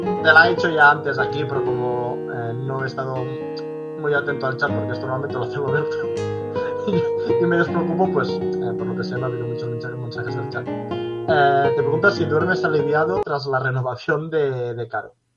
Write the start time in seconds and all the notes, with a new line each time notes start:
Already playing: D#3 C#4
0.02 F#3 G#4
0.16 G#2 D#3 B3 D#4
0.44 A#4
0.58 B4
0.81 A#4
1.19 G#4
1.30 B2
1.52 C#3 F#4
1.66 D#3 A#3
1.91 A#3
2.66 A#3
2.79 A#3
3.16 D#3
3.41 C#4
4.16 F4
4.28 A#3
4.67 G#2 D#3 B3 D#4
4.93 F4
5.30 F#4
5.68 A#4
5.78 D#3
6.03 F4
6.16 G#2 G#4
6.40 B3
6.56 B4
6.93 A#4
7.17 F#4
7.28 B2 A#4
7.52 C#3
7.66 D#3 F#3 C#4 D#4 F4
7.91 C#4
8.05 F#4
8.29 A#4
8.41 F#4
8.79 F#3
9.16 D#3
9.40 A#3
10.15 F#4
10.28 C#3
10.52 B2
10.66 A#2 G#3 D4
10.91 F4
11.28 F#4
11.64 A#4
11.79 B2
11.95 E4
12.03 A#2 F4
12.16 G#2 D#3 B3 D#4
12.40 F#4
12.79 A#4
13.16 G#4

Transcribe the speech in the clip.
te la he hecho ya antes aquí, pero como eh, no he estado muy atento al chat, porque esto normalmente lo hace Roberto, y, y me despreocupo, pues, eh, por lo que sé, no ha habido muchos mensajes, del chat. Eh, te preguntas si duermes aliviado tras la renovación de, de Caro.